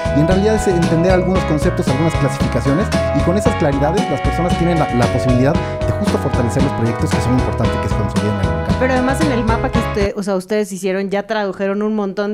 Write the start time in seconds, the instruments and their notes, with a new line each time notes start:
Already playing: horn section G#3 E4 B4, vibraphone E5
0.05 picked electric bass D#2, grand piano G#3 B3 E4 B4, kick, closed hi-hat, tambourine, muted conga
0.31 picked electric bass E2, grand piano G#3 B3 E4 B4, horn section G#3 E4 B4, vibraphone F#5, kick, snare, closed hi-hat, tambourine, muted conga
0.57 grand piano G#3 B3 E4 B4, closed hi-hat, tambourine, muted conga, low conga
0.70 picked electric bass C#2, closed hi-hat
0.83 picked electric bass B1, grand piano G#3 B3 E4 B4, vibraphone E5, snare, clap, closed hi-hat, tambourine, high conga
0.98 high conga
1.04 vibraphone D#5
1.09 picked electric bass C2, grand piano G#3 B3 E4 B4, vibraphone C#5, kick, closed hi-hat, tambourine
1.23 high conga
1.35 picked electric bass C#2, horn section E3 C#4 G#4, grand piano G#3 C#4 E4 C#5, kick, snare, closed hi-hat, tambourine, muted conga
1.62 picked electric bass A#1, horn section F#3 D#4 F#4, grand piano G#3 C#4 E4 C#5, kick, closed hi-hat
1.87 picked electric bass G#1, horn section E3 C#4 G#4, grand piano G#3 C#4 E4 B4, snare, clap, closed hi-hat, tambourine, high conga
2.13 picked electric bass C#3, grand piano G#3 C#4 E4 C#5, kick, closed hi-hat, tambourine, muted conga
2.40 picked electric bass C#2, horn section E3 C#4 G#4, grand piano G#3 C#4 E4 C#5, kick, snare, closed hi-hat, tambourine, muted conga
2.65 horn section F#3 D#4 F#4, grand piano G#3 C#4 E4 C#5, closed hi-hat, tambourine, muted conga, low conga
2.80 picked electric bass D#2, snare, closed hi-hat
2.92 picked electric bass E1, horn section E3 C#4 G#4, grand piano G#3 C#4 E4 C#5, vibraphone E5, snare, clap, closed hi-hat, tambourine, high conga
3.06 high conga
3.19 picked electric bass F1, grand piano G#3 C#4 E4 C#5, kick, closed hi-hat, tambourine
3.33 high conga
3.45 picked electric bass F#1, horn section F#3 C#4 A#4, grand piano A#3 C#4 F#4 C#5, vibraphone G#5, kick, snare, closed hi-hat, muted conga
3.70 picked electric bass C#2, horn section G#3 E4 G#4, grand piano A#3 C#4 F#4 C#5, kick, closed hi-hat
3.97 horn section F#3 C#4 A#4, grand piano A#3 C#4 F#4 C#5, vibraphone F#5, snare, clap, closed hi-hat, tambourine, high conga
4.12 muted picked electric bass stroke
4.24 picked electric bass B1, grand piano A#3 C#4 F#4 C#5, kick, closed hi-hat, tambourine, muted conga
4.49 picked electric bass C#2, horn section F#3 C#4 A#4, grand piano A#3 C#4 F#4 C#5, vibraphone F#5, kick, snare, closed hi-hat, tambourine, muted conga
4.76 grand piano A#3 C#4 F#4 C#5, closed hi-hat, tambourine, muted conga, low conga
4.89 picked electric bass A#1, closed hi-hat
5.01 picked electric bass F#1, grand piano A#3 C#4 F#4 C#5, vibraphone E5, snare, clap, closed hi-hat, tambourine, high conga
5.16 high conga
5.27 picked electric bass G#1, grand piano A#3 C#4 F#4 C#5, vibraphone D#5, kick, closed hi-hat, tambourine
5.43 high conga
5.53 picked electric bass F#1, horn section G#3 E4 G#4, grand piano A3 D#4 F#4 B4, kick, snare, closed hi-hat
5.79 picked electric bass F#1, horn section D#3 B3 F#4, grand piano A3 D#4 F#4 B4, kick, closed hi-hat
6.06 picked electric bass F#2, horn section D#3 B3 G#4, grand piano A3 D#4 F#4 B4, snare, clap, closed hi-hat, tambourine, high conga
6.33 picked electric bass F#2, grand piano A3 D#4 F#4 B4, kick, closed hi-hat, tambourine, muted conga
6.59 picked electric bass G#2, horn section G#3 E4 G#4, grand piano A3 D#4 F#4 B4, kick, snare, closed hi-hat, tambourine, muted conga
6.84 horn section D#3 B3 F#4, grand piano A3 D#4 F#4 B4, closed hi-hat, tambourine, muted conga, low conga
6.99 picked electric bass F#2, closed hi-hat
7.10 picked electric bass E1, horn section D#3 B3 G#4, grand piano A3 D#4 F#4 B4, snare, clap, closed hi-hat, tambourine, high conga
7.25 high conga
7.37 picked electric bass D#1, grand piano A3 D#4 F#4 B4, kick, closed hi-hat, tambourine
7.63 picked electric bass E1, grand piano G#3 B3 E4 B4, horn section G#3 E4 B4, kick, snare, closed hi-hat, tambourine
7.90 picked electric bass B1, horn section E3 B3 G#4, grand piano G#3 B3 E4 B4, kick, closed hi-hat
8.16 grand piano G#3 B3 E4 B4, horn section G#3 E4 B4, snare, clap, closed hi-hat, tambourine, high conga
8.31 muted picked electric bass stroke
8.43 picked electric bass D#2, grand piano G#3 B3 E4 B4, kick, closed hi-hat, tambourine, muted conga
8.69 picked electric bass E2, horn section G#3 E4 B4, grand piano G#3 B3 E4 B4, kick, snare, closed hi-hat, tambourine, muted conga
8.95 grand piano G#3 B3 E4 B4, closed hi-hat, tambourine, muted conga, low conga
9.08 picked electric bass C#2, snare, closed hi-hat
9.21 picked electric bass B1, grand piano G#3 B3 E4 B4, snare, clap, closed hi-hat, tambourine, high conga
9.35 high conga
9.47 picked electric bass C2, grand piano G#3 B3 E4 G#4, kick, closed hi-hat, tambourine
9.62 high conga
9.73 picked electric bass C#2, horn section E3 C#4 G#4, grand piano G#3 C#4 E4 C#5, kick, snare, closed hi-hat
9.99 picked electric bass A#1, horn section F#3 D#4 F#4, grand piano G#3 C#4 E4 C#5, kick, closed hi-hat, tambourine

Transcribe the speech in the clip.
y en realidad es entender algunos conceptos, algunas clasificaciones y con esas claridades las personas tienen la, la posibilidad de justo fortalecer los proyectos que son importantes que se consoliden en lo local. Pero además en el mapa que usted- o sea, ustedes hicieron ya tradujeron un montón